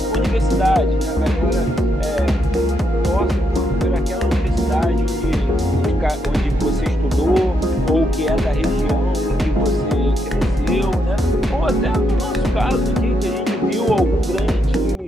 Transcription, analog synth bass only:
0.15 0.73 G#1 loud
1.16 1.49 C#2 loud
1.52 1.65 F#1 medium
1.93 2.01 F#1 loud
2.18 2.77 C#2 loud
3.05 3.17 C#2 medium
3.20 3.67 C#2 loud
3.71 3.79 F#1 medium
3.96 4.05 F#1 loud
4.21 4.80 C#2 loud
5.23 5.48 F#1 loud
5.48 5.60 C#2 medium
5.59 5.95 F2 medium
5.99 6.08 F1 loud
6.25 6.83 D#1 medium
7.11 7.24 C2 medium
7.26 7.73 C2 loud
7.77 7.86 F1 medium
8.03 8.11 F1 loud
8.28 8.87 D#1 loud
9.30 9.63 F1 loud
9.66 9.78 G#1 medium
10.06 10.15 A1 loud
10.32 10.90 E1 loud
11.18 11.31 E2 medium
11.33 11.80 E1 loud
11.84 11.93 A1 medium
12.09 12.18 A1 loud
12.35 12.94 E1 loud
14.13 14.22 C#2 loud
14.38 14.95 G#1 loud

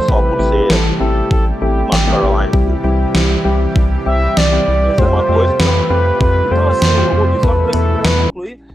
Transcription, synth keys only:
0.09 0.31 A3 medium
0.09 0.31 C4 medium
0.09 0.31 E4 medium
0.09 0.31 G4 medium
0.39 0.84 A3 medium
0.39 0.84 C4 medium
0.39 0.84 E4 medium
0.39 0.84 G4 medium
1.00 1.45 A3 medium
1.00 1.45 C4 medium
1.00 1.45 E4 medium
1.00 1.45 G4 medium
1.62 1.95 A3 medium
1.62 1.95 C4 medium
1.62 1.95 E4 medium
1.62 1.95 G4 medium
2.07 2.41 A3 medium
2.07 2.41 C4 medium
2.07 2.41 E4 medium
2.07 2.41 G4 medium
2.53 2.76 G3 medium
2.53 2.76 C4 medium
2.53 2.76 E4 medium
2.53 2.76 G4 medium
2.84 3.29 G3 medium
2.84 3.29 C4 medium
2.84 3.29 E4 medium
2.84 3.29 G4 medium
3.45 3.90 G3 medium
3.45 3.90 C4 medium
3.45 3.90 E4 medium
3.45 3.90 G4 loud
4.06 4.40 G3 medium
4.06 4.40 C4 medium
4.06 4.40 E4 medium
4.06 4.40 G4 medium
4.52 4.86 G3 medium
4.52 4.86 C4 medium
4.52 4.86 E4 medium
4.52 4.86 G4 medium
4.98 5.21 A3 medium
4.98 5.21 C4 medium
4.98 5.21 F4 medium
4.98 5.21 G4 medium
5.29 5.74 A3 medium
5.29 5.74 C4 medium
5.29 5.74 F4 medium
5.29 5.74 G4 medium
5.90 6.35 A3 medium
5.90 6.35 C4 medium
5.90 6.35 F4 medium
5.90 6.35 G4 medium
6.51 6.85 A3 medium
6.51 6.85 C4 medium
6.51 6.85 F4 medium
6.51 6.85 G4 medium
6.97 7.31 A3 medium
6.97 7.31 C4 medium
6.97 7.31 F4 medium
6.97 7.31 G4 medium
7.43 7.66 A3 medium
7.43 7.66 B3 medium
7.43 7.66 E4 medium
7.43 7.66 A4 medium
7.74 8.19 A3 medium
7.74 8.19 B3 medium
7.74 8.19 E4 medium
7.74 8.19 B4 medium

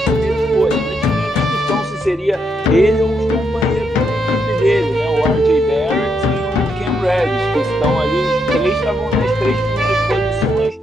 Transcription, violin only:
0.06 0.72 A4 medium
0.71 1.04 C#5 medium
1.02 1.35 D5 medium
1.36 1.97 D5 medium
2.34 2.68 G4 medium
2.66 3.33 A4 medium
3.31 3.99 A#4 medium
3.98 4.53 C5 medium
4.53 4.63 C5 medium
4.61 4.93 A#4 medium
4.94 5.28 A#4 medium
5.27 5.92 A4 medium
5.91 6.57 G4 medium
6.56 6.62 F#4 medium
6.60 6.71 G4 medium
6.70 7.24 F#4 medium
7.22 7.55 G4 medium
7.54 7.58 A#4 medium
7.54 7.69 C5 medium
7.68 7.85 A#4 medium
7.86 8.52 C5 loud
8.51 8.57 D5 medium
8.55 8.67 C5 medium
8.65 8.84 D5 medium
8.83 9.16 A#4 medium
9.15 9.78 C5 medium
9.79 10.14 D5 medium
10.12 10.45 G4 medium
10.44 10.71 A4 medium

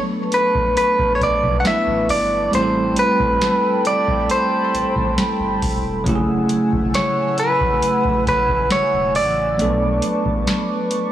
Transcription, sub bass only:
1.21 1.30 B1 soft
1.43 1.63 B1 medium
1.87 2.07 A1 medium
2.09 2.49 G1 medium
2.53 2.94 A1 loud
3.20 3.40 G1 loud
4.74 4.83 A1 medium
4.96 5.16 A1 medium
5.40 5.64 G1 loud
5.62 6.08 E1 loud
6.06 6.46 F#1 loud
6.73 6.93 E1 loud
8.27 8.36 F#1 medium
8.49 8.69 F#1 medium
8.93 9.17 E1 medium
9.15 9.61 A1 loud
9.59 9.99 B1 loud
10.26 10.46 A1 loud

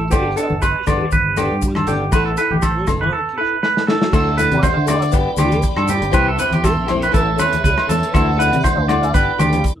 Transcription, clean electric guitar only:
0.00 0.10 A4 medium
0.11 0.35 G4 medium
0.37 0.61 A4 medium
0.62 0.86 B4 medium
0.87 1.11 D5 medium
1.13 1.36 B4 medium
1.38 1.61 G4 medium
1.76 1.87 A4 medium
1.88 2.11 G4 medium
2.13 2.25 B4 medium
2.26 2.37 A4 medium
2.38 2.50 B4 medium
2.51 2.62 G4 medium
2.63 2.87 A4 medium
3.01 3.12 B4 medium
3.13 3.37 A4 medium
3.38 3.62 B4 medium
3.63 3.87 B4 medium
3.87 4.12 A4 medium
4.13 4.37 A4 medium
4.37 4.62 B4 medium
4.63 4.87 C5 medium
4.88 5.12 D5 medium
5.14 muted clean electric guitar stroke medium
5.39 5.63 G4 medium
5.77 5.88 A4 medium
5.90 6.13 G4 medium
6.14 6.27 B4 medium
6.28 6.39 A4 medium
6.39 6.52 B4 medium
6.53 6.64 G4 medium
6.65 6.88 A4 medium
7.03 7.14 B4 medium
7.14 7.38 A4 medium
7.39 7.63 B4 medium
7.64 7.88 B4 medium
7.89 8.13 A4 medium
8.14 8.38 A4 medium
8.39 8.63 B4 medium
8.64 8.88 C5 medium
8.88 9.13 D5 medium
9.14 9.38 B4 medium
9.39 9.63 G4 medium

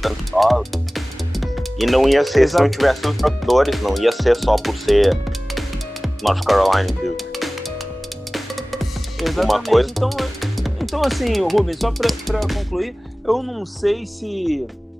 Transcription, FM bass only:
0.00 0.16 E1 loud
0.19 0.26 E1 medium
0.73 0.87 E2 loud
1.20 1.33 E2 medium
1.35 1.42 G#1 loud
1.43 2.01 G#1 loud
2.04 2.11 G#1 medium
2.58 2.71 G#2 loud
3.04 3.18 G#2 medium
3.19 3.26 B1 loud
3.27 3.86 C#2 loud
3.88 3.95 C#2 medium
4.42 4.56 G#1 loud
4.89 5.02 G#1 medium
5.04 5.11 F2 loud
5.12 5.70 F#1 loud
5.73 5.80 F#1 medium
6.27 6.40 F#2 loud
6.73 6.87 F#2 medium
6.88 6.95 B1 loud
8.81 9.39 G#1 loud
9.42 9.49 G#1 medium
9.96 10.10 G#2 loud
10.43 10.56 G#2 medium
10.58 10.65 B1 loud
10.66 11.24 C#2 loud
11.27 11.34 C#2 medium
11.81 11.94 G#1 loud
12.27 12.41 G#1 medium
12.42 12.49 F2 loud
12.50 12.72 G#1 loud

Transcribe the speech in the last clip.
tantos dólares. E não ia ser Exato. se não tivesse os jogadores, não ia ser só por ser North Carolina Duke. Exatamente. Coisa... Então, então, assim, Rubens, só para concluir, eu não sei se.